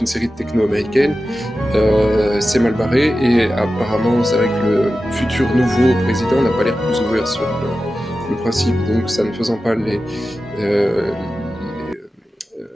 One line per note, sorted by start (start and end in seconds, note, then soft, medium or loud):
0.00 0.18 D#2 soft
0.00 0.19 G4 soft
0.00 0.18 A#4 soft
0.10 0.39 G3 soft
0.39 0.66 D#2 medium
0.39 0.67 D#3 medium
0.39 0.66 D#4 medium
0.39 0.48 D#4 medium
0.39 0.66 D#5 medium
0.68 0.83 F#1 medium
0.68 0.83 F#2 medium
0.68 0.83 F#3 medium
0.68 0.83 F#4 medium
0.68 0.74 F#4 medium
0.68 0.74 F#5 medium
0.82 0.98 G#2 medium
0.82 0.98 G#3 medium
0.82 0.89 G#4 medium
0.82 0.98 G#4 medium
0.82 0.97 G#5 medium
0.82 0.98 G#5 medium
0.98 1.27 G1 medium
0.98 1.27 G2 medium
0.98 1.06 G3 medium
0.98 1.26 G4 medium
0.98 1.27 G4 medium
0.98 1.04 G5 medium
0.98 1.58 G5 medium
0.98 1.28 G5 medium
1.27 1.42 A#1 medium
1.27 1.42 A#2 medium
1.27 1.33 A#3 medium
1.27 1.42 A#4 medium
1.27 1.33 A#5 medium
1.27 1.42 A#5 medium
1.41 1.56 B2 medium
1.41 1.47 B3 medium
1.41 1.57 B4 medium
1.41 1.56 B5 medium
1.41 1.57 B5 medium
1.56 1.86 C#2 medium
1.56 2.40 B2 medium
1.56 1.85 C#3 medium
1.56 1.65 C#4 medium
1.56 1.85 C#5 medium
1.56 1.86 C#5 medium
1.56 2.14 G#5 medium
1.56 1.88 C#6 medium
1.56 1.85 C#6 medium
1.85 2.15 B1 medium
1.85 2.15 B2 medium
1.85 2.14 B3 medium
1.85 2.15 B4 medium
1.85 2.14 B5 medium
1.85 2.15 B5 medium
2.15 2.43 G#1 medium
2.15 2.43 G#2 medium
2.15 2.44 G#3 medium
2.15 2.43 G#4 medium
2.15 2.45 G#4 medium
2.15 2.72 F#5 medium
2.15 2.45 G#5 medium
2.15 2.44 G#5 medium
2.44 2.73 D#2 medium
2.44 2.74 D#3 medium
2.44 2.73 D#4 medium
2.44 2.58 D#4 medium
2.44 2.75 D#5 medium
2.44 2.74 D#5 medium
2.73 3.27 E1 medium
2.73 3.27 E2 medium
2.73 2.87 G#3 medium
2.73 2.87 B3 medium
2.73 3.02 E4 medium
2.73 3.30 E5 medium
2.73 3.01 E5 medium
2.73 2.82 E5 medium
2.73 3.27 E5 medium
2.88 3.02 B3 medium
3.02 3.16 E4 medium
3.02 3.17 F#4 medium
3.02 3.18 F#5 medium
3.02 3.09 F#5 medium
3.17 3.31 G#4 medium
3.17 3.32 G#4 medium
3.17 3.33 G#5 medium
3.17 3.23 G#5 medium
3.31 3.87 F#1 medium
3.31 3.87 F#2 medium
3.31 3.44 B3 medium
3.31 3.45 F#4 medium
3.31 3.89 D#5 medium
3.31 3.88 D#5 medium
3.31 3.61 F#5 medium
3.31 3.40 F#5 medium
3.45 3.60 D#4 medium
3.60 3.74 F#4 medium
3.60 3.67 A4 loud
3.60 3.75 A5 medium
3.60 3.74 A5 medium
3.73 3.89 A4 medium
3.73 3.82 B4 medium
3.73 3.87 B5 medium
3.73 3.89 B5 medium
3.88 5.01 G#1 medium
3.88 5.01 G#2 medium
3.88 4.02 G#3 medium
3.88 4.03 C#5 loud
3.88 5.02 E5 medium
3.88 5.03 E5 medium
3.88 4.01 C#6 medium
3.88 4.04 C#6 medium
4.02 4.17 B3 medium
4.02 4.18 A#4 loud
4.02 4.15 A#5 medium
4.02 4.18 A#5 medium
4.16 4.32 E4 medium
4.16 4.46 B4 loud
4.16 4.22 B5 medium
4.16 4.46 B5 loud
4.32 4.46 G#4 medium
4.45 4.60 E4 medium
4.45 4.60 G#4 loud
4.45 4.51 G#5 medium
4.45 4.61 G#5 loud
4.59 4.75 B3 medium
4.59 4.75 E4 medium
4.59 4.72 E5 medium
4.59 4.74 E5 medium
4.73 4.89 G#3 medium
4.73 4.88 D#4 medium
4.73 5.02 D#5 medium
4.73 5.03 D#5 medium
4.90 5.03 B3 medium
5.02 5.54 E1 medium
5.02 5.54 E2 medium
5.02 5.17 E4 loud
5.02 5.17 E4 medium
5.02 5.17 G#4 medium
5.02 5.30 E5 medium
5.02 5.32 E5 medium
5.02 5.17 E5 medium
5.02 6.17 G#5 loud
5.18 5.32 C#4 medium
5.18 5.32 E4 medium
5.18 5.32 G#5 medium
5.31 5.46 E4 medium
5.31 5.46 F#4 loud
5.31 5.47 G#4 medium
5.31 5.46 E5 medium
5.31 5.45 F#5 medium
5.31 5.46 F#5 medium
5.46 5.61 C#4 medium
5.46 5.61 E4 medium
5.46 5.62 G#4 loud
5.46 5.52 G#5 medium
5.46 5.61 G#5 medium
5.60 6.12 F#1 medium
5.60 6.12 F#2 medium
5.60 5.75 A#3 medium
5.60 5.90 F#4 loud
5.60 5.75 F#4 medium
5.60 5.89 F#5 medium
5.60 5.90 F#5 loud
5.60 5.75 C#6 medium
5.76 5.90 C#4 medium
5.76 5.90 A#4 medium
5.76 5.91 A#5 medium
5.89 6.05 A#3 medium
5.89 6.05 F#4 medium
5.89 6.04 A#4 medium
5.89 5.95 A#5 medium
5.89 6.04 A#5 medium
5.89 6.05 C#6 medium
6.04 6.19 C#4 medium
6.04 6.19 A#4 medium
6.04 6.20 B4 loud
6.04 6.20 A#5 medium
6.04 6.21 B5 loud
6.04 6.19 B5 medium
6.19 6.70 E1 medium
6.19 6.70 E2 medium
6.19 6.33 A#3 medium
6.19 6.33 F#4 medium
6.19 6.48 A#4 loud
6.19 6.79 E5 medium
6.19 6.33 E5 medium
6.19 6.50 A#5 loud
6.19 6.48 A#5 loud
6.34 6.48 C#4 medium
6.34 6.48 E4 medium
6.34 6.49 F#5 medium
6.48 6.63 A#3 medium
6.48 6.63 F#4 medium
6.48 6.64 B4 loud
6.48 6.62 E5 medium
6.48 6.64 B5 medium
6.48 6.62 B5 medium
6.63 6.77 C#4 medium
6.63 6.77 E4 medium
6.63 6.78 C#5 loud
6.63 6.77 F#5 medium
6.63 6.68 C#6 medium
6.63 6.77 C#6 medium
6.77 7.29 D#2 medium
6.77 6.91 D#4 medium
6.77 6.91 F#4 medium
6.77 7.06 B4 loud
6.77 6.91 D#5 medium
6.77 7.35 F#5 medium
6.77 6.84 B5 medium
6.77 7.06 B5 loud
6.92 7.06 B3 medium
6.92 7.06 D#4 medium
6.92 7.06 F#5 medium
7.06 7.20 D#4 medium
7.06 7.21 F#4 medium
7.06 7.21 C#5 loud
7.06 7.21 D#5 medium
7.06 7.12 C#6 medium
7.06 7.21 C#6 medium
7.21 7.36 B3 medium
7.21 7.36 D#4 medium
7.21 7.36 D#5 loud
7.21 7.36 F#5 medium
7.21 7.35 D#6 medium
7.21 7.34 D#6 medium
7.34 7.88 E1 medium
7.34 7.88 E2 medium
7.34 7.49 G#3 medium
7.34 7.50 G#4 medium
7.34 7.50 C#5 loud
7.34 7.73 E5 medium
7.34 7.49 G#5 medium
7.34 7.40 C#6 medium
7.34 7.50 C#6 loud
7.49 7.65 B3 medium
7.49 7.65 B4 medium
7.49 7.65 E5 medium
7.49 7.66 B5 medium
7.49 7.65 B5 medium
7.64 7.80 G#3 medium
7.64 7.80 G#4 medium
7.64 7.72 A#4 medium
7.64 7.80 G#5 medium
7.64 7.79 A#5 medium
7.64 7.82 A#5 medium
7.80 7.95 B3 medium
7.80 7.88 G#4 medium
7.80 7.95 B4 medium
7.80 7.95 E5 medium
7.80 7.95 G#5 medium
7.80 7.97 G#5 medium
7.94 8.48 F1 medium
7.94 8.48 F2 medium
7.94 8.09 G#3 medium
7.94 8.09 G#4 medium
7.94 8.09 A#4 medium
7.94 8.09 B4 medium
7.94 8.51 D5 medium
7.94 8.25 A#5 medium
7.94 8.26 A#5 medium
8.10 8.25 B3 medium
8.10 8.25 F4 medium
8.10 8.25 D5 medium
8.24 8.41 G#3 medium
8.24 8.55 G#4 medium
8.24 8.41 G#4 medium
8.24 8.41 B4 medium
8.24 8.55 G#5 medium
8.41 8.56 B3 soft
8.41 8.56 F4 soft
8.41 8.56 D5 soft
8.54 9.09 F#1 medium
8.54 9.43 F#2 medium
8.54 9.09 F#2 medium
8.54 8.70 A#3 medium
8.54 9.16 F#4 medium
8.54 8.70 A#4 medium
8.54 9.45 C#5 medium
8.54 9.15 F#5 medium
8.54 9.16 F#5 medium
8.54 8.70 F#5 medium
8.71 8.86 C#4 soft
8.71 8.86 F#4 soft
8.71 8.86 C#5 soft
8.86 9.01 A#3 soft
8.86 9.01 A#4 soft
8.86 9.01 F#5 medium
9.01 9.16 C#4 soft
9.01 9.17 F#4 soft
9.01 9.17 C#5 medium
9.17 9.70 F#1 medium
9.17 9.70 F#2 medium
9.17 9.31 A#3 soft
9.17 9.31 A#4 soft
9.17 9.31 F#5 soft
9.31 9.47 C#4 soft
9.31 9.47 F#4 soft
9.31 9.47 C#5 soft
9.47 9.62 A#3 soft
9.47 9.62 A#4 soft
9.47 9.62 F#5 soft
9.62 9.77 C#4 soft
9.62 9.77 F#4 soft
9.62 9.77 C#5 soft
9.77 10.33 B1 soft
9.77 10.33 B2 soft
9.77 10.33 B2 medium
9.77 10.39 D#3 soft
9.77 10.05 F#3 soft
9.77 10.32 B3 soft
9.77 10.32 D#4 soft
9.77 10.05 D#4 soft
9.77 10.33 F#4 soft
9.77 9.83 B4 medium
9.77 10.05 B4 soft
9.77 10.33 B5 soft
9.91 9.99 C#5 medium
10.07 10.37 B3 soft
10.07 10.37 F#4 soft
10.07 10.37 D#5 soft
10.21 10.36 D#5 medium
10.36 11.54 E1 soft
10.36 11.54 E2 soft
10.36 10.95 E3 soft
10.36 10.64 G#3 soft
10.36 10.96 G#3 soft
10.36 10.95 B3 soft
10.36 10.64 E4 soft
10.36 10.98 G#4 soft
10.36 10.65 B4 soft
10.36 10.65 E5 medium
10.36 10.95 B5 soft
10.65 10.95 B3 soft
10.65 10.95 G#4 soft
10.65 10.96 G#4 soft
10.65 10.96 E5 soft
10.65 10.95 F#5 medium
10.95 11.23 E3 soft
10.95 11.56 E3 soft
10.95 11.53 F#3 soft
10.95 11.54 A#3 soft
10.95 11.23 C#4 soft
10.95 11.23 E4 soft
10.95 11.54 F#4 soft
10.95 11.23 A#4 soft
10.95 11.39 E5 medium
10.95 11.55 A#5 soft
11.25 11.54 F#3 soft
11.25 11.54 A#3 soft
11.25 11.54 F#4 soft
11.25 11.54 C#5 soft
11.40 11.54 C#5 medium
11.53 11.93 D#2 medium
11.53 11.81 D#3 soft
11.53 11.93 D#3 soft
11.53 11.93 F#3 medium
11.53 11.81 B3 soft
11.53 11.93 B3 medium
11.53 11.81 D#4 medium
11.53 11.93 F#4 medium
11.53 11.81 B4 medium
11.53 11.93 B4 medium
11.53 11.93 B5 medium
11.83 11.93 F#3 soft
11.83 11.93 D#4 soft
11.83 11.93 F#4 soft
11.83 11.93 D#5 soft